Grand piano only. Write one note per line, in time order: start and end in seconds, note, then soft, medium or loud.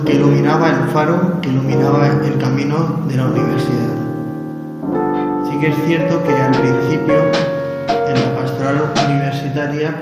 0.05 1.68 A#2 soft
0.05 1.68 F3 soft
0.05 1.68 G#3 soft
0.05 1.69 C#4 soft
0.05 1.68 A#4 soft
1.66 3.28 G#2 soft
1.66 3.26 D#3 soft
1.66 3.29 F#3 soft
1.71 3.30 B3 soft
1.71 3.30 A#4 medium
3.25 4.88 D#2 soft
3.25 4.89 D#3 soft
3.30 4.87 F3 soft
3.30 4.91 C#4 soft
3.36 4.93 G4 soft
4.83 6.49 G2 soft
4.83 6.51 D3 soft
4.89 6.52 F3 soft
4.89 6.54 B3 soft
4.94 6.26 A4 medium
5.71 6.23 D5 soft
5.99 6.41 C#5 soft
6.25 6.52 A4 medium
6.25 6.68 B4 soft
6.47 9.72 C#3 soft
6.47 9.72 F#3 soft
6.55 9.72 A#3 soft
6.55 9.72 F4 soft
6.55 7.06 A#4 medium
7.09 7.92 C#5 medium
7.89 9.48 A#4 medium
7.89 8.92 F5 medium
8.98 9.72 F5 medium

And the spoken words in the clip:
que iluminaba el faro, que iluminaba el camino de la universidad. Sí que es cierto que al principio, en la pastoral universitaria,